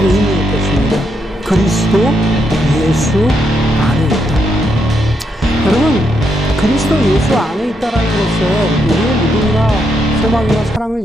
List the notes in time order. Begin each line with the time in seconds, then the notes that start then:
Already playing: G1 G2 D3 G3
0.10 kick, crash
0.63 crash
0.76 D1 D2 A2, kick
0.90 muted fingered electric bass stroke, muted distorted electric guitar stroke, snare, crash
1.43 crash
1.56 A1 A2 E3 A3, kick
1.70 crash
2.23 crash
2.36 D1 D2 A2
2.50 D#1 D#2 A#2 D#3, snare, crash
3.03 D1 D2 A2, crash
3.29 D1 D2 A2 D3, kick, crash
3.82 D1 D2 A2, crash
4.10 D1 D2 A2, snare, crash
4.36 G#1 G#2 D#3, kick
4.63 D1 D2 A2, crash
4.76 D1 D2 A2
4.90 crash
5.42 D#1 D#2 A#2 D#3, kick, crash
5.70 snare, crash
5.95 D1 D2 A2
6.22 G1 G2 D3 G3, kick, crash
6.50 kick, crash
7.03 crash
7.16 D1 D2 A2, kick
7.29 muted distorted electric guitar stroke, muted fingered electric bass stroke, snare, crash
7.82 crash
7.96 A1 A2 E3 A3, kick
8.10 crash
8.62 crash
8.75 D1 D2 A2
8.89 D#1 D#2 A#2 D#3, snare, crash
9.42 D1 D2 A2, crash
9.69 D1 D2 A2 D3, kick, crash
10.22 D1 D2 A2, crash
10.49 D1 D2 A2, snare, crash